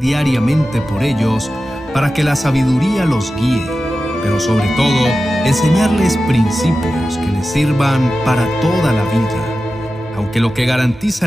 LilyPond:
<<
  \new Staff \with { instrumentName = "Violin" } { \time 4/4 \key a \minor \tempo 4 = 129 d'''4 c'''8 b''8 a''2 | g''4 a''8 a''8 cis'''4 e'''4 | d'''2 bis''8 b''8 a''8 a''8 | b''8 g''8 a''4 b''4 gis''8 r8 |
c''1~ | c''1 | }
  \new Staff \with { instrumentName = "Violin" } { \time 4/4 \key a \minor a'8 b'8 c''4 e''8 d''8 c''4 | bes'8 a'2. r8 | b'8 c''8 d''4 fis''4 dis''4 | b'4 a'4 gis'16 b'8 a'16 gis'4 |
a'1~ | a'1 | }
  \new Staff \with { instrumentName = "Viola" } { \time 4/4 \key a \minor c'4 d'4 c'4 e'4 | cis'4 e'4 e'2~ | e'4 f'4 a2~ | a2. b8 r8 |
e'1~ | e'1 | }
  \new Staff \with { instrumentName = "Cello" } { \clef bass \time 4/4 \key a \minor a,2 c,2 | cis,1 | d,4 f,4 dis,4 fis,4 | e,2 e,4. r8 |
a,1~ | a,1 | }
>>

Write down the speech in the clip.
diariamente por ellos para que la sabiduría los guíe, pero sobre todo enseñarles principios que les sirvan para toda la vida aunque lo que garantiza